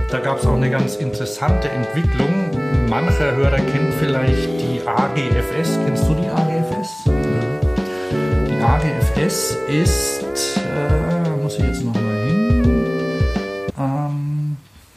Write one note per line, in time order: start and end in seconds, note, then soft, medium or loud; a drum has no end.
0.00 1.11 A4 loud
0.09 0.76 B2 loud
0.09 closed hi-hat medium
0.09 shaker medium
0.30 closed hi-hat medium
0.30 shaker soft
0.42 0.70 C3 medium
0.42 0.70 A3 medium
0.42 0.71 B3 medium
0.42 0.71 G4 medium
0.42 kick medium
0.42 closed hi-hat medium
0.42 shaker soft
0.65 closed hi-hat medium
0.65 high conga medium
0.65 shaker soft
0.78 1.32 G#2 loud
0.78 snare loud
0.78 closed hi-hat medium
0.78 shaker medium
0.99 closed hi-hat medium
0.99 shaker soft
1.13 closed hi-hat medium
1.13 low conga medium
1.13 shaker soft
1.34 1.40 G#2 soft
1.34 closed hi-hat medium
1.34 shaker soft
1.45 1.93 A2 loud
1.45 1.52 F#4 medium
1.45 kick loud
1.45 closed hi-hat medium
1.45 shaker medium
1.51 2.05 G4 medium
1.69 closed hi-hat soft
1.69 shaker soft
1.83 closed hi-hat medium
1.83 shaker soft
2.04 2.50 G4 loud
2.04 kick medium
2.04 closed hi-hat soft
2.04 shaker soft
2.18 2.85 G2 medium
2.18 snare loud
2.18 closed hi-hat medium
2.18 shaker medium
2.40 closed hi-hat soft
2.40 shaker soft
2.51 2.79 D3 medium
2.51 2.79 B3 medium
2.51 2.80 C4 soft
2.51 2.80 G4 medium
2.51 closed hi-hat medium
2.51 low conga medium
2.51 shaker soft
2.55 2.87 A4 loud
2.74 kick medium
2.74 closed hi-hat medium
2.74 shaker soft
2.87 3.54 E2 loud
2.87 3.41 B4 loud
2.87 closed hi-hat medium
2.87 shaker medium
3.08 kick medium
3.08 closed hi-hat soft
3.08 shaker soft
3.22 closed hi-hat medium
3.22 shaker soft
3.43 3.52 C5 medium
3.43 kick loud
3.43 closed hi-hat medium
3.43 high conga medium
3.43 shaker soft
3.56 4.24 D#2 loud
3.56 4.27 D3 medium
3.56 4.26 B3 medium
3.56 4.28 C4 medium
3.56 3.66 F#4 medium
3.56 snare loud
3.56 closed hi-hat medium
3.56 shaker medium
3.61 4.18 A4 loud
3.65 4.28 G4 medium
3.78 shaker soft
3.91 closed hi-hat medium
3.91 low conga medium
3.91 shaker soft
4.13 4.29 G4 medium
4.13 closed hi-hat medium
4.13 shaker soft
4.26 4.94 E2 loud
4.26 4.70 E3 medium
4.26 4.70 B3 medium
4.26 4.71 D4 medium
4.26 4.71 G4 medium
4.26 kick loud
4.26 closed hi-hat medium
4.26 shaker medium
4.31 4.46 G4 loud
4.48 closed hi-hat soft
4.48 shaker soft
4.61 6.69 E4 medium
4.61 snare soft
4.61 closed hi-hat medium
4.61 shaker soft
4.83 closed hi-hat medium
4.83 shaker soft
4.97 5.68 G2 medium
4.97 snare loud
4.97 closed hi-hat loud
4.97 shaker medium
5.18 closed hi-hat soft
5.18 shaker soft
5.31 kick medium
5.31 closed hi-hat medium
5.31 low conga medium
5.31 shaker soft
5.53 closed hi-hat medium
5.53 shaker soft
5.66 6.38 A2 loud
5.66 6.10 E3 medium
5.66 6.10 A3 medium
5.66 6.11 C#4 medium
5.66 6.11 G4 medium
5.66 closed hi-hat medium
5.66 shaker medium
5.87 closed hi-hat soft
5.87 shaker soft
6.01 6.35 E5 medium
6.01 kick medium
6.01 closed hi-hat medium
6.01 shaker soft
6.22 closed hi-hat medium
6.22 high conga medium
6.22 shaker soft
6.37 6.79 B2 loud
6.37 6.69 G5 medium
6.37 snare loud
6.37 closed hi-hat medium
6.37 shaker medium
6.57 shaker soft
6.70 7.04 A5 medium
6.70 closed hi-hat medium
6.70 low conga medium
6.70 shaker soft
6.93 closed hi-hat medium
6.93 shaker soft
7.06 7.73 D2 loud
7.06 7.33 D3 medium
7.06 7.33 A3 medium
7.06 7.33 C#4 medium
7.06 7.34 F#4 medium
7.06 7.60 F#4 medium
7.06 kick loud
7.06 closed hi-hat medium
7.06 shaker medium
7.27 closed hi-hat soft
7.27 shaker soft
7.41 closed hi-hat medium
7.41 shaker soft
7.62 8.09 F#4 medium
7.62 kick medium
7.62 closed hi-hat medium
7.62 shaker soft
7.76 8.48 F#2 medium
7.76 snare loud
7.76 closed hi-hat medium
7.76 shaker medium
7.97 closed hi-hat soft
7.97 shaker soft
8.10 8.62 D3 medium
8.10 8.63 A3 medium
8.10 8.63 C#4 medium
8.10 8.64 F#4 medium
8.10 8.44 A4 medium
8.10 closed hi-hat medium
8.10 low conga medium
8.10 shaker soft
8.31 kick medium
8.31 closed hi-hat medium
8.31 shaker soft
8.46 9.12 A2 medium
8.46 9.05 B4 loud
8.46 closed hi-hat medium
8.46 shaker medium
8.66 kick loud
8.66 closed hi-hat soft
8.66 shaker soft
8.80 closed hi-hat medium
8.80 shaker soft
9.01 9.19 C#5 medium
9.01 kick loud
9.01 closed hi-hat soft
9.01 high conga medium
9.01 shaker soft
9.15 9.82 C2 medium
9.15 9.75 A4 medium
9.15 snare medium
9.15 closed hi-hat medium
9.15 shaker medium
9.36 shaker soft
9.50 closed hi-hat medium
9.50 low conga medium
9.50 shaker soft
9.71 9.87 G#4 medium
9.71 closed hi-hat medium
9.71 shaker soft
9.85 10.52 C#2 loud
9.85 10.19 G#4 medium
9.85 kick loud
9.85 closed hi-hat medium
9.85 shaker medium
10.08 shaker soft
10.20 11.32 F4 medium
10.20 snare soft
10.20 closed hi-hat medium
10.20 shaker soft
10.41 closed hi-hat soft
10.41 shaker soft
10.55 11.22 F2 medium
10.55 snare loud
10.55 closed hi-hat medium
10.55 shaker medium
10.76 closed hi-hat soft
10.76 shaker soft
10.89 kick medium
10.89 closed hi-hat medium
10.89 low conga medium
10.89 shaker soft
11.11 closed hi-hat medium
11.11 shaker soft
11.25 11.67 G#2 loud
11.25 closed hi-hat medium
11.25 shaker medium
11.46 shaker soft
11.58 11.86 F3 medium
11.58 11.86 B3 soft
11.58 11.86 C#4 medium
11.58 11.87 G4 medium
11.58 11.77 F5 medium
11.58 kick medium
11.58 closed hi-hat medium
11.58 shaker soft
11.80 closed hi-hat medium
11.80 high conga medium
11.80 shaker soft
11.94 12.62 G#2 medium
11.94 12.62 D#5 loud
11.94 snare medium
11.94 closed hi-hat medium
11.94 shaker medium
12.14 shaker soft
12.29 closed hi-hat medium
12.29 low conga medium
12.29 shaker soft
12.50 kick loud
12.50 closed hi-hat soft
12.50 shaker soft
12.60 12.72 D3 soft
12.60 12.67 C#5 medium
12.60 closed hi-hat medium
12.64 13.36 C2 loud
12.64 13.16 B3 medium
12.64 13.17 C4 medium
12.64 13.17 G4 medium
12.64 13.69 D5 loud
12.64 kick loud
12.64 shaker medium
12.70 13.19 E3 medium
12.86 closed hi-hat soft
12.86 shaker soft
12.98 closed hi-hat medium
12.98 shaker soft
13.19 kick medium
13.19 closed hi-hat medium
13.19 shaker soft
13.34 13.71 G2 loud
13.34 snare loud
13.34 closed hi-hat medium
13.34 shaker medium
13.55 closed hi-hat soft
13.55 shaker soft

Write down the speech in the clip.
Da gab es auch eine ganz interessante Entwicklung. Mancher Hörer kennt vielleicht die AGFS. Kennst du die AGFS? Nö. Die AGFS ist, äh, muss ich jetzt noch mal hin. Ähm,